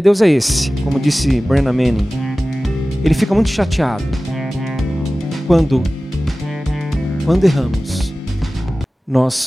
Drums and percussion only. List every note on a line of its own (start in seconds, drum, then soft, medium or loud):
0.49 kick medium
0.49 hi-hat pedal medium
0.49 ride medium
0.77 hi-hat pedal medium
0.77 ride soft
0.91 ride medium
1.03 hi-hat pedal medium
1.03 ride medium
1.30 kick medium
1.30 hi-hat pedal medium
1.30 ride soft
1.57 kick medium
1.57 hi-hat pedal medium
1.57 ride medium
1.85 hi-hat pedal medium
1.85 ride soft
1.99 kick medium
1.99 ride soft
2.11 hi-hat pedal medium
2.11 ride medium
2.38 kick medium
2.38 hi-hat pedal medium
2.38 ride soft
2.53 ride soft
2.65 kick medium
2.65 hi-hat pedal medium
2.65 ride medium
2.91 hi-hat pedal medium
2.91 ride soft
3.06 kick medium
3.06 ride medium
3.18 snare medium
3.18 hi-hat pedal medium
3.18 ride soft
3.45 kick medium
3.45 hi-hat pedal medium
3.45 ride soft
3.60 snare soft
3.71 kick medium
3.71 hi-hat pedal medium
3.71 ride medium
3.98 hi-hat pedal medium
3.98 ride soft
4.13 kick medium
4.13 snare medium
4.25 hi-hat pedal medium
4.25 ride medium
4.51 hi-hat pedal medium
4.51 ride soft
4.67 ride soft
4.79 kick medium
4.79 hi-hat pedal medium
4.79 ride medium
5.05 hi-hat pedal medium
5.05 ride medium
5.20 ride medium
5.31 snare medium
5.31 hi-hat pedal medium
5.31 ride medium
5.58 kick medium
5.58 hi-hat pedal medium
5.58 ride soft
5.85 kick medium
5.85 hi-hat pedal medium
5.85 ride medium
6.12 hi-hat pedal medium
6.12 ride medium
6.27 kick medium
6.27 snare medium
6.27 ride medium
6.40 hi-hat pedal medium
6.40 ride medium
6.66 kick medium
6.66 hi-hat pedal medium
6.66 ride medium
6.81 ride soft
6.92 kick medium
6.92 hi-hat pedal medium
6.92 ride medium
7.20 hi-hat pedal medium
7.20 ride medium
7.35 kick medium
7.35 ride medium
7.47 snare medium
7.47 hi-hat pedal medium
7.47 ride medium
7.74 kick medium
7.74 hi-hat pedal medium
7.74 ride medium
7.90 snare soft
8.00 kick medium
8.00 hi-hat pedal medium
8.00 ride medium
8.27 snare soft
8.27 hi-hat pedal medium
8.27 ride medium
8.42 kick medium
8.42 snare medium
8.54 snare soft
8.54 hi-hat pedal medium
8.68 high tom soft
8.81 hi-hat pedal medium
8.81 mid tom medium